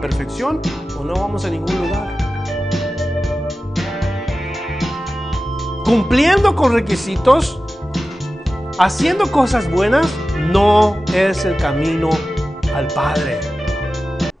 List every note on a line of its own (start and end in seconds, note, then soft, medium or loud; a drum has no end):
0.10 0.35 A1 loud
0.10 2.16 C#4 medium
0.10 2.16 E4 medium
0.10 2.17 G4 medium
0.10 2.17 A4 medium
0.10 kick loud
0.10 closed hi-hat medium
0.38 closed hi-hat soft
0.50 0.74 A1 medium
0.64 snare loud
0.64 closed hi-hat medium
0.64 tambourine loud
0.88 1.12 A1 medium
0.88 closed hi-hat medium
1.15 kick medium
1.15 closed hi-hat medium
1.28 1.64 G1 medium
1.41 closed hi-hat medium
1.67 2.03 A1 medium
1.67 snare loud
1.67 closed hi-hat medium
1.67 tambourine loud
1.72 1.83 G5 medium
1.82 1.97 A5 medium
1.82 snare soft
1.94 2.08 G5 medium
1.94 kick medium
1.94 closed hi-hat medium
2.06 2.18 A1 medium
2.10 2.21 G5 medium
2.19 2.55 G1 medium
2.19 4.24 A#3 medium
2.19 4.25 D4 medium
2.19 4.25 F4 medium
2.19 4.26 A4 medium
2.19 2.34 G5 medium
2.19 kick loud
2.19 closed hi-hat medium
2.35 2.47 G5 medium
2.45 3.48 D5 medium
2.45 closed hi-hat medium
2.58 2.82 G1 medium
2.71 snare loud
2.71 closed hi-hat medium
2.71 tambourine loud
2.97 3.33 F1 medium
2.97 closed hi-hat medium
3.24 kick medium
3.24 closed hi-hat medium
3.37 3.49 D2 medium
3.50 closed hi-hat medium
3.63 3.87 G1 medium
3.76 4.03 D5 medium
3.76 4.03 G5 medium
3.76 snare loud
3.76 closed hi-hat medium
3.76 tambourine loud
4.02 4.14 G2 medium
4.02 4.28 D5 medium
4.02 4.29 G5 medium
4.02 kick medium
4.02 closed hi-hat medium
4.16 muted fingered electric bass stroke soft
4.26 4.52 D2 loud
4.26 8.41 C4 medium
4.26 8.41 E4 medium
4.26 8.42 F4 medium
4.26 8.43 A4 medium
4.26 4.54 F5 medium
4.26 kick loud
4.26 closed hi-hat medium
4.31 4.55 A5 medium
4.54 4.80 F5 medium
4.54 4.81 A5 medium
4.54 closed hi-hat medium
4.68 4.92 D2 medium
4.80 5.06 G5 medium
4.80 5.08 C6 medium
4.80 snare loud
4.80 closed hi-hat medium
4.80 tambourine loud
5.06 5.31 D2 medium
5.06 5.32 G5 medium
5.06 5.33 C6 medium
5.06 closed hi-hat medium
5.33 6.86 C6 medium
5.33 kick medium
5.33 closed hi-hat medium
5.46 5.81 C2 medium
5.59 closed hi-hat medium
5.84 6.20 D2 medium
5.84 snare loud
5.84 closed hi-hat medium
5.84 tambourine medium
6.11 kick medium
6.11 closed hi-hat soft
6.24 6.36 D2 medium
6.37 6.73 F2 medium
6.37 kick loud
6.37 closed hi-hat medium
6.64 closed hi-hat medium
6.77 7.00 D2 medium
6.90 snare loud
6.90 closed hi-hat medium
6.90 tambourine loud
7.05 snare soft
7.16 7.51 C2 medium
7.16 kick medium
7.16 closed hi-hat medium
7.42 kick medium
7.42 closed hi-hat medium
7.56 7.67 A1 medium
7.68 7.81 C5 medium
7.68 closed hi-hat medium
7.82 8.05 D2 medium
7.82 7.93 E5 medium
7.94 8.19 F5 medium
7.94 snare medium
7.94 closed hi-hat medium
7.94 tambourine loud
8.10 snare soft
8.20 8.32 D3 medium
8.20 8.45 A5 medium
8.20 closed hi-hat medium
8.33 muted fingered electric bass stroke soft
8.45 8.70 D2 medium
8.45 12.59 C4 medium
8.45 12.60 F4 medium
8.45 12.61 A4 medium
8.45 12.59 E5 medium
8.45 kick loud
8.45 closed hi-hat medium
8.73 closed hi-hat medium
8.86 9.09 D2 medium
8.98 9.51 C5 medium
8.98 snare loud
8.98 closed hi-hat medium
8.98 tambourine loud
9.24 9.48 D2 medium
9.24 closed hi-hat medium
9.51 kick medium
9.51 closed hi-hat medium
9.55 10.03 A4 medium
9.64 9.99 C2 medium
9.77 closed hi-hat medium
10.02 10.38 D2 medium
10.02 snare medium
10.02 closed hi-hat medium
10.02 tambourine loud
10.09 10.31 G4 medium
10.17 snare soft
10.29 kick medium
10.29 closed hi-hat medium
10.34 10.82 F4 medium
10.41 10.53 D2 medium
10.55 10.90 F2 medium
10.55 kick loud
10.55 closed hi-hat medium
10.82 closed hi-hat medium
10.95 11.18 D2 medium
11.07 snare loud
11.07 closed hi-hat medium
11.07 tambourine loud
11.33 11.69 C2 medium
11.33 closed hi-hat medium
11.39 11.49 D5 medium
11.51 11.61 A4 medium
11.59 11.74 D5 medium
11.59 kick medium
11.59 closed hi-hat medium
11.72 11.84 A1 medium
11.77 11.87 A4 medium
11.85 12.38 A4 medium
11.85 closed hi-hat medium
11.98 12.22 D2 medium
12.11 snare loud
12.11 closed hi-hat medium
12.11 tambourine loud
12.37 12.49 D3 medium
12.37 kick medium
12.37 closed hi-hat medium
12.51 muted fingered electric bass stroke soft
12.63 12.87 D2 medium
12.63 14.30 C4 medium
12.63 14.30 E4 medium
12.63 14.30 F4 medium
12.63 14.30 A4 medium
12.63 kick loud
12.63 closed hi-hat medium
12.68 13.42 D5 loud
12.90 closed hi-hat medium
13.03 13.26 D2 medium
13.15 snare loud
13.15 closed hi-hat medium
13.15 tambourine loud
13.30 snare soft
13.41 13.65 D2 medium
13.41 13.59 C5 medium
13.41 closed hi-hat medium
13.59 13.82 D5 medium
13.68 kick medium
13.68 closed hi-hat medium
13.81 14.16 C2 medium
13.81 14.21 C5 medium
13.94 closed hi-hat medium
14.19 14.30 D2 loud
14.19 14.30 D5 loud
14.19 snare loud
14.19 closed hi-hat medium
14.19 tambourine loud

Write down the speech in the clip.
perfección o no vamos a ningún lugar. Cumpliendo con requisitos, haciendo cosas buenas, no es el camino al Padre.